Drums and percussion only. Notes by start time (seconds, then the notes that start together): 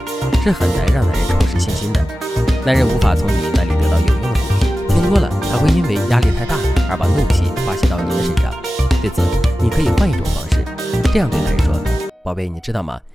0.07 open hi-hat, shaker
0.21 closed hi-hat, shaker
0.33 kick, snare, closed hi-hat, shaker
0.49 closed hi-hat
0.61 open hi-hat, shaker
0.75 closed hi-hat, shaker
0.88 kick, closed hi-hat, shaker
1.02 closed hi-hat, shaker
1.14 open hi-hat, shaker
1.29 closed hi-hat, shaker
1.40 kick, snare, closed hi-hat, shaker
1.55 closed hi-hat
1.68 open hi-hat, shaker
1.82 closed hi-hat, shaker
1.95 kick, closed hi-hat, shaker
2.09 closed hi-hat
2.21 open hi-hat, shaker
2.36 closed hi-hat, shaker
2.48 kick, snare, closed hi-hat, shaker
2.62 closed hi-hat
2.74 open hi-hat, shaker
2.89 closed hi-hat, shaker
3.01 kick, closed hi-hat, shaker
3.16 closed hi-hat, shaker
3.28 open hi-hat, shaker
3.43 closed hi-hat, shaker
3.54 kick, snare, closed hi-hat, shaker
3.70 closed hi-hat
3.82 open hi-hat, shaker
3.97 closed hi-hat, shaker
4.08 kick, closed hi-hat, shaker
4.23 closed hi-hat, shaker
4.35 kick, open hi-hat, shaker
4.50 open hi-hat, shaker
4.62 kick, snare, shaker
4.77 closed hi-hat
4.89 open hi-hat, shaker
5.03 closed hi-hat, shaker
5.16 kick, closed hi-hat, shaker
5.31 closed hi-hat, shaker
5.43 open hi-hat, shaker
5.57 closed hi-hat, shaker
5.68 kick, snare, closed hi-hat, shaker
5.84 closed hi-hat, shaker
5.96 open hi-hat, shaker
6.10 closed hi-hat, shaker
6.22 kick, closed hi-hat, crash, shaker
6.37 closed hi-hat
6.49 open hi-hat, shaker
6.64 closed hi-hat, shaker
6.76 kick, snare, closed hi-hat, shaker
6.91 closed hi-hat
7.03 open hi-hat, shaker
7.19 closed hi-hat, shaker
7.30 kick, closed hi-hat, shaker
7.45 closed hi-hat, shaker
7.56 open hi-hat, shaker
7.72 closed hi-hat, shaker
7.83 kick, snare, closed hi-hat, shaker
7.98 closed hi-hat
8.11 open hi-hat, shaker
8.25 closed hi-hat, shaker
8.37 kick, closed hi-hat, shaker
8.51 closed hi-hat
8.64 open hi-hat, shaker
8.79 closed hi-hat, shaker
8.91 kick, snare, closed hi-hat, shaker
9.06 closed hi-hat
9.18 open hi-hat, shaker
9.32 closed hi-hat, shaker
9.44 kick, closed hi-hat, shaker
9.60 closed hi-hat, shaker
9.72 open hi-hat, shaker
9.86 closed hi-hat, shaker
9.98 kick, snare, closed hi-hat, shaker
10.13 closed hi-hat
10.25 open hi-hat, shaker
10.39 closed hi-hat, shaker
10.52 kick, closed hi-hat, shaker
10.66 closed hi-hat
10.78 open hi-hat, shaker
10.93 closed hi-hat, shaker
11.04 kick, snare, closed hi-hat, shaker
11.20 closed hi-hat
11.32 open hi-hat, shaker
11.47 closed hi-hat, shaker
11.59 kick, closed hi-hat, shaker
11.74 closed hi-hat, shaker
11.86 open hi-hat, shaker
12.00 closed hi-hat, shaker